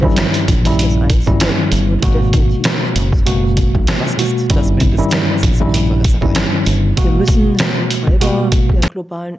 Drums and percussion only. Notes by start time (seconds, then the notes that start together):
0.03 kick
0.16 cross-stick, snare, closed hi-hat
0.34 closed hi-hat
0.48 kick, closed hi-hat
0.65 closed hi-hat
0.79 closed hi-hat
1.10 kick, closed hi-hat
1.27 kick
1.40 cross-stick, snare, closed hi-hat
1.72 closed hi-hat
2.02 kick, closed hi-hat
2.33 kick, closed hi-hat
2.64 cross-stick, snare, closed hi-hat
2.96 closed hi-hat
3.13 kick
3.27 closed hi-hat
3.57 kick, closed hi-hat
3.75 kick
3.87 cross-stick, snare, closed hi-hat
4.19 closed hi-hat
4.50 kick, closed hi-hat
4.80 kick, closed hi-hat
5.11 cross-stick, snare, closed hi-hat
5.43 kick, closed hi-hat
5.74 closed hi-hat
6.04 kick, closed hi-hat
6.22 kick
6.35 cross-stick, snare, closed hi-hat
6.66 closed hi-hat
6.97 kick, closed hi-hat
7.28 kick, closed hi-hat
7.59 cross-stick, snare, closed hi-hat
7.90 closed hi-hat
8.07 kick
8.21 closed hi-hat
8.52 kick, closed hi-hat
8.69 kick
8.82 cross-stick, snare, closed hi-hat